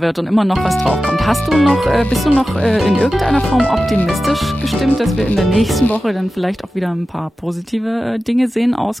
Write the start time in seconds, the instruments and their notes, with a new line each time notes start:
0.55 fingered electric bass D2, clean electric guitar F#4, high conga, low conga, high timbale, long guiro
0.86 nylon-string guitar D4 F#4 A4, high conga, high timbale, short guiro
1.03 clean electric guitar D5, high timbale, short guiro
1.19 fingered electric bass A1, high conga, low conga, high timbale, long guiro
1.51 fingered electric bass F#2, nylon-string guitar D4 F#4 A4, clean electric guitar C#5, high conga, low conga, high timbale, low timbale, short guiro
1.67 clean electric guitar B4, high timbale, short guiro
1.83 fingered electric bass B1, high conga, low conga, high timbale, long guiro
2.15 nylon-string guitar D4 F#4 B4, high conga, high timbale, short guiro
2.32 high timbale, short guiro
2.47 fingered electric bass F#2, high conga, low conga, high timbale, long guiro
2.79 fingered electric bass F#2, nylon-string guitar D4 F#4 B4, high conga, low conga, high timbale, short guiro
2.95 high timbale, short guiro
3.12 fingered electric bass G1, clean electric guitar G4, high conga, high timbale, long guiro
3.44 nylon-string guitar D4 G4 B4, high conga, high timbale, short guiro
3.60 clean electric guitar E5, high timbale, short guiro
3.76 fingered electric bass D2, high conga, low conga, high timbale, long guiro
4.08 fingered electric bass D2, nylon-string guitar D4 G4 B4, clean electric guitar D5, high conga, high timbale, short guiro
4.24 clean electric guitar D5, high timbale, short guiro
4.41 fingered electric bass D2, high conga, low conga, high timbale, long guiro
4.72 nylon-string guitar D4 F#4 A4, high conga, high timbale, short guiro
4.88 high timbale, short guiro
5.04 fingered electric bass A1, high conga, high timbale, long guiro
5.20 high timbale
5.37 fingered electric bass A1, nylon-string guitar D4 F#4 A4, low conga, short guiro
5.52 low conga, low timbale, short guiro
5.69 fingered electric bass D2, nylon-string guitar D4 F#4 A4, low conga, low timbale, long guiro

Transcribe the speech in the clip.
wird und immer noch was draufkommt. Hast du noch, äh, bist du noch äh, in irgendeiner Form optimistisch gestimmt, dass wir in der nächsten Woche dann vielleicht auch wieder ein paar positive äh, Dinge sehen aus